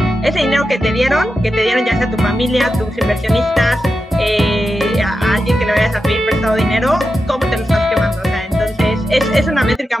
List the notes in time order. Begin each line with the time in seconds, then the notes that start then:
0.00 A1 F#3 A3 C#4 E4 F#4
0.41 F#3 A3 C#4 E4 A4
0.81 B1 F#3 A3 C#4 E4 A4
1.10 F#4
1.36 A1
1.53 A4
1.65 F#4
1.91 G#1 F#3 A3 C#4 E4
2.18 A1 A3 B3 C#4 E4 F#4, kick, shaker
2.46 shaker
2.60 E4, cross-stick, shaker
2.74 kick, shaker
3.01 B1 F#4, cross-stick, shaker
3.17 shaker
3.28 E4, kick, shaker
3.56 A1, cross-stick, shaker
3.72 shaker
3.84 F#4, kick, cross-stick, shaker
4.11 G#1 E4, shaker
4.27 shaker
4.39 A1 F#3 A3 C#4 E4 B4, kick, shaker
4.67 shaker
4.81 F#3 A3 C#4 E4 A4, cross-stick, shaker
4.94 kick, shaker
5.21 B1 F#3 A3 C#4 E4 A4, shaker
5.37 shaker
5.49 B4, kick, shaker
5.76 A1, cross-stick, shaker
5.92 shaker
6.04 A4, kick, cross-stick, shaker
6.31 G#1 F#3 A3 C#4 E4, cross-stick, shaker
6.47 shaker
6.59 A1 A3 B3 C#4 E4 F#4, kick, shaker
6.87 shaker
7.01 E4, cross-stick, shaker
7.14 kick, shaker
7.42 B1 F#4, cross-stick, shaker
7.57 shaker
7.69 E4, kick, shaker
7.97 A1, cross-stick, shaker
8.12 shaker
8.24 F#4, kick, cross-stick, shaker
8.52 G#1 E4, shaker
8.67 shaker
8.79 A1 F#3 A3 C#4 E4 B4, kick, shaker
9.07 shaker
9.21 F#3 A3 C#4 E4 A4, cross-stick, shaker
9.34 kick, shaker
9.62 B1 F#3 A3 C#4 E4 A4, shaker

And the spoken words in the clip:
ese dinero que te dieron, que te dieron ya sea tu familia, tus inversionistas, eh, a alguien que le vayas a pedir prestado dinero, cómo te lo estás quemando. O sea, entonces es, es una métrica